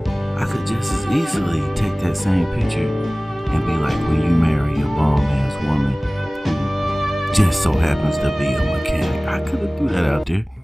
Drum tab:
RD |xxxxxx|xxxxxx|xxxxxx|xxxxxx|
SD |---o--|---o--|---o--|---o--|
BD |o-o---|o-o---|o-o---|o-o---|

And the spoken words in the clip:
I could just as easily take that same picture and be like when you marry a bomb ass woman who just so happens to be a mechanic. I could have threw that out there